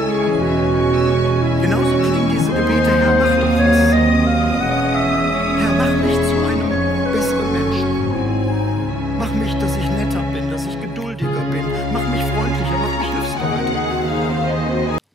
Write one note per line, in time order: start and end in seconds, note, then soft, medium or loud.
0.00 0.39 C#2 soft
0.00 0.40 C#2 medium
0.00 0.37 C#3 soft
0.00 0.29 G#3 soft
0.00 3.19 G#3 soft
0.00 2.48 C#4 soft
0.00 0.33 E4 soft
0.00 0.39 E4 soft
0.00 0.10 A4 medium
0.00 0.38 C#5 soft
0.00 2.48 G#5 medium
0.09 0.40 G#4 medium
0.09 0.27 C#6 soft
0.25 2.46 E3 medium
0.25 0.44 G#5 soft
0.30 2.49 G#3 soft
0.35 2.51 E4 soft
0.39 2.48 E2 medium
0.39 2.35 C#4 medium
0.39 1.44 F#4 medium
0.39 2.53 C#5 soft
0.44 2.49 E1 medium
0.44 0.59 E5 medium
0.61 0.76 G#5 soft
0.76 0.92 C#6 soft
0.93 1.09 E6 soft
1.09 1.26 C#6 medium
1.26 1.43 G#5 soft
1.42 1.76 E4 medium
1.42 1.60 E5 soft
1.59 1.77 G#5 soft
1.77 2.16 F#4 medium
1.77 1.96 C#6 soft
1.97 2.15 E6 soft
2.15 2.54 E4 medium
2.15 2.35 C#6 medium
2.36 4.57 D#3 medium
2.36 2.52 G#5 soft
2.41 4.59 F#3 soft
2.45 4.62 C4 soft
2.50 4.59 D#2 medium
2.50 4.58 C4 medium
2.50 3.20 D#4 medium
2.50 4.64 C5 soft
2.50 3.41 C5 medium
2.50 2.87 G#5 medium
2.50 3.19 C6 medium
2.89 3.24 F#5 medium
3.23 4.62 F#3 medium
3.23 3.58 C4 medium
3.23 3.94 F5 medium
3.23 3.91 D#6 soft
3.58 3.94 A#3 medium
3.58 3.95 C#5 medium
3.92 4.62 C4 soft
3.92 4.26 D#5 medium
3.92 5.34 D#5 medium
3.92 5.98 D#6 medium
4.26 4.62 F5 medium
4.45 6.66 E2 soft
4.50 7.38 G#3 soft
4.54 6.62 C#4 soft
4.59 7.40 G#3 soft
4.59 8.13 C#4 medium
4.59 5.31 C#4 soft
4.59 6.67 G#4 soft
4.59 4.97 F#5 medium
4.63 6.73 E1 medium
4.63 6.72 E2 medium
4.95 5.69 E5 medium
5.32 6.01 C#4 soft
5.32 5.69 C#5 medium
5.67 6.04 C#5 medium
5.67 6.73 E5 soft
6.02 6.37 E4 soft
6.02 6.48 G#4 medium
6.02 6.69 C#6 soft
6.36 6.71 D#4 soft
6.54 7.35 F2 soft
6.59 7.37 B3 soft
6.59 7.30 C#4 soft
6.68 7.39 F2 soft
6.68 7.42 G#4 soft
6.68 7.07 C#5 medium
6.68 8.10 C#6 soft
6.72 7.40 F1 medium
6.72 7.40 C#4 soft
6.72 8.13 G#5 soft
7.06 7.43 B4 medium
7.23 8.07 F#2 soft
7.27 8.10 A3 soft
7.31 8.12 C#4 soft
7.36 8.09 F#4 soft
7.40 8.14 F#1 soft
7.40 8.13 F#2 soft
7.40 8.86 F#3 soft
7.40 8.12 C#4 soft
7.40 7.77 A4 medium
7.76 8.12 F#4 medium
7.96 8.84 G#2 soft
8.01 8.76 G#3 soft
8.05 8.89 C4 soft
8.10 8.88 C4 soft
8.10 8.53 E4 soft
8.10 8.91 F#4 soft
8.10 8.89 G#5 soft
8.14 8.90 G#1 soft
8.14 8.90 G#2 soft
8.14 8.89 C4 soft
8.14 8.89 G#5 soft
8.51 8.92 D#4 soft
8.72 11.17 C#3 soft
8.77 11.46 G#3 soft
8.81 11.70 C#4 soft
8.86 10.84 E3 soft
8.86 10.88 C#4 soft
8.86 11.01 C#4 soft
8.86 11.23 E4 soft
8.86 11.01 E5 soft
8.90 10.98 C#2 soft
8.90 10.98 C#3 soft
8.90 10.85 C#4 soft
8.90 10.98 G#5 soft
11.21 13.34 C#2 medium
11.21 12.27 C#3 medium
11.21 13.41 C#3 medium
11.21 13.35 C#3 medium
11.21 11.38 F4 soft
11.21 11.56 G#4 soft
11.21 11.39 G#4 soft
11.39 11.58 C#4 soft
11.39 11.57 F4 soft
11.47 13.15 G#3 soft
11.58 11.74 F4 soft
11.58 11.76 G#4 soft
11.58 12.67 F5 soft
11.72 12.18 C#4 soft
11.72 11.94 C#4 soft
11.72 11.92 F4 soft
11.93 12.09 F4 soft
11.93 12.11 G#4 soft
11.93 12.67 G#4 soft
11.93 12.28 F5 medium
12.11 12.30 C#4 soft
12.11 12.28 F4 soft
12.19 12.91 C#4 soft
12.29 12.46 F4 soft
12.29 12.49 G#4 soft
12.29 12.66 G#5 medium
12.44 12.67 C#4 soft
12.44 12.65 F4 soft
12.44 13.42 C#5 soft
12.66 12.84 F4 soft
12.66 12.84 G#4 soft
12.66 14.09 G#4 soft
12.66 13.38 C#5 soft
12.66 13.02 A#5 medium
12.85 13.03 C#4 soft
12.85 13.01 F4 soft
12.92 13.42 C#4 soft
13.01 13.19 F4 soft
13.01 13.20 G#4 soft
13.01 13.38 G#5 medium
13.16 13.62 G#3 soft
13.16 13.38 F4 soft
13.20 13.38 C#4 soft
13.37 14.98 D#2 medium
13.37 14.98 D#3 medium
13.37 14.98 D#3 soft
13.37 13.55 D#4 soft
13.37 13.55 G#4 soft
13.37 13.73 A#4 soft
13.37 14.09 F#5 medium
13.55 13.73 C4 soft
13.55 13.73 F#4 soft
13.63 14.98 G#3 soft
13.73 13.91 D#4 soft
13.73 13.91 G#4 soft
13.73 14.10 G#4 soft
13.87 14.35 C4 soft
13.87 14.09 C4 soft
13.87 14.09 F#4 soft
14.08 14.27 D#4 soft
14.08 14.27 G#4 soft
14.08 14.88 G#4 soft
14.08 14.86 C5 medium
14.08 14.48 F5 medium
14.28 14.49 C4 soft
14.28 14.49 F#4 soft
14.36 14.98 C4 soft
14.46 14.68 D#4 soft
14.46 14.69 G#4 soft
14.46 14.87 D#5 medium
14.64 14.88 C4 soft
14.64 14.88 F#4 soft
14.64 14.98 C5 soft
14.87 14.98 D#4 soft
14.87 14.98 G#4 soft
14.87 14.98 A#4 medium
14.87 14.98 G#5 medium